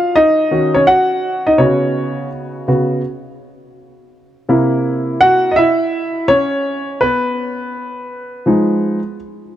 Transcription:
0, 0, Header, 1, 2, 480
1, 0, Start_track
1, 0, Tempo, 722892
1, 1059, Time_signature, 4, 2, 24, 8
1, 6349, End_track
2, 0, Start_track
2, 0, Title_t, "Grand piano"
2, 0, Program_c, 0, 0
2, 0, Note_on_c, 0, 51, 57
2, 0, Note_on_c, 0, 65, 67
2, 0, Note_on_c, 0, 66, 59
2, 0, Note_on_c, 0, 77, 89
2, 91, Note_off_c, 0, 65, 0
2, 103, Note_on_c, 0, 75, 97
2, 108, Note_off_c, 0, 77, 0
2, 111, Note_on_c, 0, 63, 74
2, 329, Note_off_c, 0, 51, 0
2, 334, Note_off_c, 0, 66, 0
2, 339, Note_on_c, 0, 51, 47
2, 341, Note_on_c, 0, 61, 45
2, 344, Note_on_c, 0, 66, 54
2, 473, Note_off_c, 0, 63, 0
2, 494, Note_off_c, 0, 61, 0
2, 494, Note_on_c, 0, 73, 88
2, 504, Note_on_c, 0, 61, 64
2, 507, Note_off_c, 0, 75, 0
2, 555, Note_off_c, 0, 51, 0
2, 558, Note_off_c, 0, 66, 0
2, 578, Note_on_c, 0, 78, 101
2, 579, Note_off_c, 0, 61, 0
2, 582, Note_off_c, 0, 73, 0
2, 586, Note_on_c, 0, 66, 76
2, 951, Note_off_c, 0, 66, 0
2, 973, Note_on_c, 0, 75, 79
2, 980, Note_on_c, 0, 63, 58
2, 985, Note_off_c, 0, 78, 0
2, 1051, Note_on_c, 0, 49, 50
2, 1051, Note_on_c, 0, 73, 83
2, 1056, Note_on_c, 0, 59, 51
2, 1057, Note_off_c, 0, 63, 0
2, 1060, Note_on_c, 0, 61, 63
2, 1060, Note_on_c, 0, 66, 60
2, 1062, Note_off_c, 0, 75, 0
2, 1508, Note_off_c, 0, 73, 0
2, 1513, Note_off_c, 0, 61, 0
2, 1769, Note_off_c, 0, 49, 0
2, 1769, Note_off_c, 0, 59, 0
2, 1772, Note_off_c, 0, 66, 0
2, 1779, Note_on_c, 0, 49, 50
2, 1779, Note_on_c, 0, 59, 45
2, 1782, Note_on_c, 0, 66, 53
2, 1995, Note_off_c, 0, 49, 0
2, 1995, Note_off_c, 0, 59, 0
2, 1997, Note_off_c, 0, 66, 0
2, 2979, Note_on_c, 0, 48, 51
2, 2981, Note_on_c, 0, 58, 54
2, 2985, Note_on_c, 0, 64, 60
2, 3457, Note_on_c, 0, 78, 110
2, 3470, Note_on_c, 0, 66, 80
2, 3658, Note_off_c, 0, 66, 0
2, 3661, Note_on_c, 0, 75, 77
2, 3671, Note_off_c, 0, 78, 0
2, 3673, Note_off_c, 0, 48, 0
2, 3674, Note_off_c, 0, 58, 0
2, 3676, Note_off_c, 0, 64, 0
2, 3693, Note_on_c, 0, 76, 99
2, 3697, Note_off_c, 0, 75, 0
2, 3707, Note_on_c, 0, 64, 84
2, 4157, Note_off_c, 0, 64, 0
2, 4171, Note_on_c, 0, 73, 108
2, 4184, Note_on_c, 0, 61, 72
2, 4191, Note_off_c, 0, 76, 0
2, 4635, Note_off_c, 0, 61, 0
2, 4653, Note_on_c, 0, 71, 96
2, 4667, Note_on_c, 0, 59, 63
2, 4670, Note_off_c, 0, 73, 0
2, 5616, Note_on_c, 0, 53, 54
2, 5622, Note_on_c, 0, 56, 49
2, 5626, Note_on_c, 0, 63, 60
2, 5963, Note_off_c, 0, 53, 0
2, 5966, Note_off_c, 0, 56, 0
2, 5968, Note_off_c, 0, 63, 0
2, 6069, Note_off_c, 0, 71, 0
2, 6077, Note_off_c, 0, 59, 0
2, 6349, End_track
0, 0, End_of_file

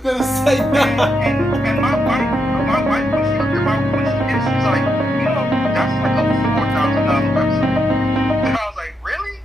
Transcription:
0, 0, Header, 1, 4, 480
1, 0, Start_track
1, 0, Tempo, 530973
1, 188, Time_signature, 4, 2, 24, 8
1, 7748, End_track
2, 0, Start_track
2, 0, Title_t, "Grand piano"
2, 0, Program_c, 0, 0
2, 181, Note_on_c, 0, 60, 76
2, 390, Note_off_c, 0, 60, 0
2, 427, Note_on_c, 0, 61, 62
2, 530, Note_off_c, 0, 61, 0
2, 538, Note_on_c, 0, 63, 56
2, 645, Note_off_c, 0, 63, 0
2, 652, Note_on_c, 0, 61, 60
2, 865, Note_off_c, 0, 61, 0
2, 899, Note_on_c, 0, 63, 59
2, 1109, Note_off_c, 0, 63, 0
2, 1139, Note_on_c, 0, 61, 70
2, 1246, Note_off_c, 0, 61, 0
2, 1257, Note_on_c, 0, 65, 55
2, 1365, Note_off_c, 0, 65, 0
2, 1379, Note_on_c, 0, 61, 60
2, 1589, Note_off_c, 0, 61, 0
2, 1609, Note_on_c, 0, 61, 63
2, 1720, Note_off_c, 0, 61, 0
2, 1742, Note_on_c, 0, 63, 60
2, 1848, Note_off_c, 0, 63, 0
2, 1863, Note_on_c, 0, 60, 62
2, 1968, Note_off_c, 0, 60, 0
2, 1985, Note_on_c, 0, 58, 58
2, 2089, Note_off_c, 0, 58, 0
2, 2104, Note_on_c, 0, 60, 75
2, 2311, Note_off_c, 0, 60, 0
2, 2347, Note_on_c, 0, 61, 61
2, 2450, Note_off_c, 0, 61, 0
2, 2469, Note_on_c, 0, 63, 55
2, 2572, Note_off_c, 0, 63, 0
2, 2588, Note_on_c, 0, 61, 61
2, 2794, Note_off_c, 0, 61, 0
2, 2826, Note_on_c, 0, 63, 61
2, 3033, Note_off_c, 0, 63, 0
2, 3072, Note_on_c, 0, 61, 68
2, 3173, Note_off_c, 0, 61, 0
2, 3189, Note_on_c, 0, 65, 57
2, 3291, Note_off_c, 0, 65, 0
2, 3309, Note_on_c, 0, 61, 60
2, 3514, Note_off_c, 0, 61, 0
2, 3556, Note_on_c, 0, 61, 66
2, 3656, Note_off_c, 0, 61, 0
2, 3673, Note_on_c, 0, 63, 61
2, 3774, Note_off_c, 0, 63, 0
2, 3800, Note_on_c, 0, 60, 62
2, 3897, Note_off_c, 0, 60, 0
2, 3921, Note_on_c, 0, 58, 56
2, 4018, Note_off_c, 0, 58, 0
2, 4036, Note_on_c, 0, 60, 77
2, 4238, Note_off_c, 0, 60, 0
2, 4273, Note_on_c, 0, 61, 65
2, 4374, Note_off_c, 0, 61, 0
2, 4397, Note_on_c, 0, 63, 61
2, 4496, Note_off_c, 0, 63, 0
2, 4521, Note_on_c, 0, 61, 60
2, 4721, Note_off_c, 0, 61, 0
2, 4753, Note_on_c, 0, 63, 66
2, 4957, Note_off_c, 0, 63, 0
2, 4990, Note_on_c, 0, 60, 74
2, 5092, Note_off_c, 0, 60, 0
2, 5107, Note_on_c, 0, 63, 62
2, 5210, Note_off_c, 0, 63, 0
2, 5225, Note_on_c, 0, 60, 59
2, 5433, Note_off_c, 0, 60, 0
2, 5467, Note_on_c, 0, 60, 64
2, 5571, Note_off_c, 0, 60, 0
2, 5587, Note_on_c, 0, 63, 65
2, 5690, Note_off_c, 0, 63, 0
2, 5698, Note_on_c, 0, 60, 61
2, 5805, Note_off_c, 0, 60, 0
2, 5825, Note_on_c, 0, 58, 60
2, 5929, Note_off_c, 0, 58, 0
2, 5942, Note_on_c, 0, 60, 75
2, 6151, Note_off_c, 0, 60, 0
2, 6184, Note_on_c, 0, 61, 64
2, 6288, Note_off_c, 0, 61, 0
2, 6299, Note_on_c, 0, 63, 54
2, 6405, Note_off_c, 0, 63, 0
2, 6418, Note_on_c, 0, 61, 57
2, 6628, Note_off_c, 0, 61, 0
2, 6653, Note_on_c, 0, 63, 63
2, 6865, Note_off_c, 0, 63, 0
2, 6896, Note_on_c, 0, 60, 70
2, 7004, Note_off_c, 0, 60, 0
2, 7016, Note_on_c, 0, 63, 63
2, 7124, Note_off_c, 0, 63, 0
2, 7143, Note_on_c, 0, 60, 64
2, 7351, Note_off_c, 0, 60, 0
2, 7375, Note_on_c, 0, 60, 66
2, 7484, Note_off_c, 0, 60, 0
2, 7502, Note_on_c, 0, 63, 59
2, 7608, Note_off_c, 0, 63, 0
2, 7623, Note_on_c, 0, 60, 64
2, 7728, Note_off_c, 0, 60, 0
2, 7748, End_track
3, 0, Start_track
3, 0, Title_t, "String section"
3, 0, Program_c, 1, 48
3, 175, Note_on_c, 1, 48, 61
3, 255, Note_on_c, 1, 53, 57
3, 579, Note_on_c, 1, 58, 67
3, 584, Note_on_c, 1, 63, 59
3, 7748, Note_off_c, 1, 48, 0
3, 7748, Note_off_c, 1, 53, 0
3, 7748, Note_off_c, 1, 58, 0
3, 7748, Note_off_c, 1, 63, 0
3, 7748, End_track
4, 0, Start_track
4, 0, Title_t, "Cello section"
4, 0, Program_c, 2, 48
4, 186, Note_on_c, 2, 44, 66
4, 4003, Note_off_c, 2, 44, 0
4, 4026, Note_on_c, 2, 44, 69
4, 7748, Note_off_c, 2, 44, 0
4, 7748, End_track
0, 0, End_of_file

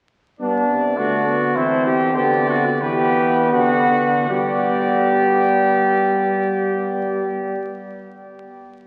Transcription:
0, 0, Header, 1, 5, 480
1, 0, Start_track
1, 0, Key_signature, 1, "major"
1, 0, Tempo, 585938
1, 328, Time_signature, 3, 2, 24, 8
1, 1774, Tempo, 652174
1, 2254, Tempo, 708383
1, 2734, Tempo, 773196
1, 3214, Tempo, 804290
1, 5938, End_track
2, 0, Start_track
2, 0, Title_t, "Trumpet"
2, 0, Program_c, 0, 56
2, 325, Note_on_c, 0, 74, 67
2, 1277, Note_on_c, 0, 72, 72
2, 1289, Note_off_c, 0, 74, 0
2, 1768, Note_off_c, 0, 72, 0
2, 1773, Note_on_c, 0, 74, 73
2, 2252, Note_on_c, 0, 71, 73
2, 2263, Note_off_c, 0, 74, 0
2, 2733, Note_off_c, 0, 71, 0
2, 2737, Note_on_c, 0, 78, 72
2, 3206, Note_off_c, 0, 78, 0
2, 3211, Note_on_c, 0, 74, 65
2, 5249, Note_off_c, 0, 74, 0
2, 5938, End_track
3, 0, Start_track
3, 0, Title_t, "Flugelhorn"
3, 0, Program_c, 1, 56
3, 330, Note_on_c, 1, 62, 59
3, 795, Note_on_c, 1, 66, 63
3, 807, Note_off_c, 1, 62, 0
3, 1275, Note_on_c, 1, 64, 60
3, 1287, Note_off_c, 1, 66, 0
3, 1514, Note_off_c, 1, 64, 0
3, 1519, Note_on_c, 1, 67, 67
3, 1768, Note_off_c, 1, 67, 0
3, 1773, Note_on_c, 1, 67, 63
3, 2004, Note_off_c, 1, 67, 0
3, 2008, Note_on_c, 1, 66, 60
3, 2118, Note_off_c, 1, 66, 0
3, 2257, Note_on_c, 1, 67, 77
3, 2725, Note_off_c, 1, 67, 0
3, 2732, Note_on_c, 1, 66, 69
3, 3203, Note_off_c, 1, 66, 0
3, 3215, Note_on_c, 1, 67, 65
3, 5253, Note_off_c, 1, 67, 0
3, 5938, End_track
4, 0, Start_track
4, 0, Title_t, "Trombone"
4, 0, Program_c, 2, 57
4, 333, Note_on_c, 2, 59, 68
4, 768, Note_off_c, 2, 59, 0
4, 800, Note_on_c, 2, 57, 61
4, 1030, Note_off_c, 2, 57, 0
4, 1037, Note_on_c, 2, 59, 61
4, 1281, Note_on_c, 2, 60, 70
4, 1293, Note_off_c, 2, 59, 0
4, 1779, Note_on_c, 2, 59, 72
4, 1790, Note_off_c, 2, 60, 0
4, 2252, Note_off_c, 2, 59, 0
4, 2256, Note_on_c, 2, 59, 83
4, 3196, Note_off_c, 2, 59, 0
4, 3214, Note_on_c, 2, 59, 70
4, 5252, Note_off_c, 2, 59, 0
4, 5938, End_track
5, 0, Start_track
5, 0, Title_t, "Bass trombone"
5, 0, Program_c, 3, 57
5, 327, Note_on_c, 3, 43, 56
5, 546, Note_off_c, 3, 43, 0
5, 562, Note_on_c, 3, 48, 58
5, 797, Note_on_c, 3, 50, 62
5, 810, Note_off_c, 3, 48, 0
5, 1274, Note_off_c, 3, 50, 0
5, 1277, Note_on_c, 3, 52, 67
5, 1772, Note_on_c, 3, 50, 70
5, 1784, Note_off_c, 3, 52, 0
5, 2250, Note_off_c, 3, 50, 0
5, 2254, Note_on_c, 3, 52, 72
5, 2730, Note_on_c, 3, 50, 70
5, 2740, Note_off_c, 3, 52, 0
5, 2963, Note_off_c, 3, 50, 0
5, 2966, Note_on_c, 3, 50, 63
5, 3208, Note_off_c, 3, 50, 0
5, 3211, Note_on_c, 3, 55, 63
5, 5248, Note_off_c, 3, 55, 0
5, 5938, End_track
0, 0, End_of_file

